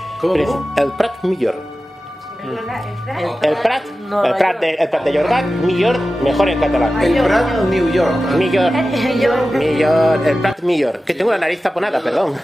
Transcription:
0.00 0.16 A1 soft
0.00 0.16 A2 soft
0.00 0.37 E5 soft
0.00 0.35 C#6 medium
0.36 1.31 D2 soft
0.36 1.31 D3 soft
0.36 4.38 F#5 soft
0.36 1.20 C#6 medium
1.52 2.42 D4 soft
1.52 2.42 A4 soft
1.52 2.41 F#5 soft
1.52 4.38 D6 medium
2.68 3.62 A1 soft
2.68 3.62 A2 soft
3.83 4.72 D4 soft
3.83 4.72 A4 soft
3.83 4.72 F#5 soft
4.96 9.61 A#1 soft
4.96 9.60 A#2 soft
4.96 6.17 F3 medium
4.96 6.18 F3 medium
4.96 9.66 A#3 soft
4.96 9.59 D4 soft
4.96 9.61 D4 soft
4.96 6.24 F4 medium
4.96 6.15 F4 medium
4.96 9.60 A#5 soft
4.96 9.61 D6 soft
5.00 5.28 A#5 soft
5.31 5.61 D6 soft
5.61 5.92 F6 soft
5.92 6.22 D6 soft
6.13 6.23 D#5 soft
6.20 7.36 D4 medium
6.20 7.38 D4 medium
6.20 7.38 D5 medium
6.20 7.40 D5 medium
6.20 6.52 A#5 soft
6.54 6.82 D6 soft
6.83 7.11 F6 soft
7.11 7.39 D6 soft
7.36 9.08 C4 medium
7.36 9.08 C5 medium
7.36 7.65 A#5 soft
7.67 7.95 D6 soft
7.95 8.23 F6 soft
8.22 8.51 D6 soft
8.49 8.79 A#5 soft
8.78 9.08 D6 soft
9.06 9.63 A#3 medium
9.06 9.64 A#3 medium
9.06 9.64 A#4 medium
9.06 9.66 A#4 medium
9.06 9.36 F6 soft
9.36 9.65 D6 soft
9.64 10.53 A#1 medium
9.64 10.53 C3 medium
9.64 10.53 F#3 medium
9.64 10.53 C4 medium
9.64 10.53 D4 medium
9.64 10.53 F#4 medium
9.64 9.91 A5 medium
9.64 10.53 C6 medium
9.64 10.53 D6 medium
9.93 10.22 C6 soft
10.21 10.49 D6 soft
10.49 10.53 F#6 soft

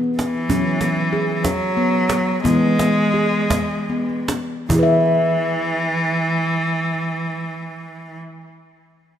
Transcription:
0.00 0.46 E3 medium
0.00 0.49 B3 medium
0.00 cajon slap soft
0.19 1.46 E3 medium
0.19 cajon slap soft
0.34 cajon slap soft
0.49 2.40 F#3 medium
0.49 1.13 C#4 medium
0.49 cajon bass soft
0.65 cajon slap soft
0.81 cajon slap soft
0.97 cajon slap soft
1.13 1.77 G#4 medium
1.13 cajon slap soft
1.29 cajon slap soft
1.44 2.43 F#3 medium
1.44 cajon bass soft
1.44 cajon slap soft
1.61 cajon slap soft
1.77 2.43 B3 medium
1.77 cajon slap soft
1.93 cajon slap soft
2.10 cajon slap soft
2.27 cajon slap soft
2.44 4.67 E3 medium
2.44 4.25 G#3 medium
2.44 3.15 B3 medium
2.44 cajon bass soft
2.79 cajon slap soft
3.14 3.89 G#4 medium
3.14 cajon slap soft
3.33 cajon slap soft
3.50 cajon bass soft
3.50 cajon slap soft
3.89 4.70 B3 soft
3.89 cajon slap soft
4.10 cajon slap soft
4.28 cajon slap soft
4.69 8.16 E3 medium
4.69 8.18 E3 medium
4.69 8.18 E4 soft
4.69 cajon bass medium
4.75 8.22 G#4 soft
4.79 8.26 B4 soft
4.79 8.30 E5 soft

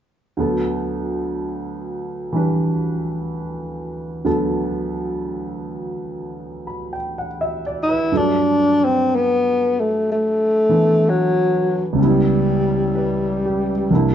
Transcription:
0.37 4.23 D2 soft
0.37 4.23 D3 soft
0.37 4.23 F#3 soft
0.37 4.24 B3 soft
0.37 4.24 A4 soft
2.33 4.24 E3 soft
2.33 4.25 G3 soft
2.33 4.26 D4 soft
2.37 4.26 B4 soft
4.25 8.10 D2 soft
4.25 8.10 D3 soft
4.25 8.11 F#3 soft
4.25 8.11 B3 soft
4.25 8.11 A4 soft
6.67 6.96 B5 soft
6.93 7.25 G5 soft
7.18 7.61 F#5 soft
7.41 7.81 E5 soft
7.67 7.95 D5 soft
7.83 8.18 E4 medium
7.89 8.22 B4 soft
8.12 11.98 G2 soft
8.12 11.99 D3 soft
8.12 11.99 F#3 soft
8.12 12.00 A3 soft
8.16 8.86 D4 medium
8.16 12.01 A4 medium
8.84 9.17 C4 medium
9.15 9.81 B3 medium
9.80 10.09 A3 medium
10.12 11.11 A3 medium
10.69 11.98 E3 soft
10.69 11.98 B3 soft
10.69 11.98 D4 soft
10.69 11.99 B4 soft
11.09 11.83 F#3 medium
11.93 13.88 C#2 soft
11.93 13.89 C#3 soft
11.99 13.91 G3 soft
11.99 13.92 B3 soft
12.04 14.14 G3 medium
12.04 13.93 E4 soft
12.95 13.71 B4 soft
13.46 14.12 G4 soft
13.90 14.14 C2 soft
13.90 14.14 C3 soft
13.90 14.14 A#3 soft
13.90 14.14 D4 soft
13.95 14.14 E4 soft

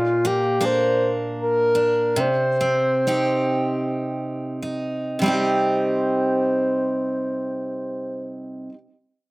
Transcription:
0.00 2.18 A#2 medium
0.00 0.28 F4 medium
0.25 0.59 A#3 soft
0.25 0.67 G4 medium
0.61 2.26 A#3 soft
0.61 1.74 D4 soft
0.61 2.27 A#4 soft
0.65 1.12 C5 medium
1.39 2.22 A#4 medium
1.75 2.26 D4 soft
2.16 5.18 C3 medium
2.20 4.09 C5 medium
2.61 3.06 C4 soft
3.07 5.23 C4 soft
3.07 4.62 D#4 soft
3.07 5.27 G4 soft
4.62 5.25 D#4 soft
5.19 8.69 C3 soft
5.19 8.72 G3 soft
5.19 8.33 C5 medium
5.23 8.73 C4 soft
5.23 8.76 D#4 medium
5.28 8.78 G4 medium

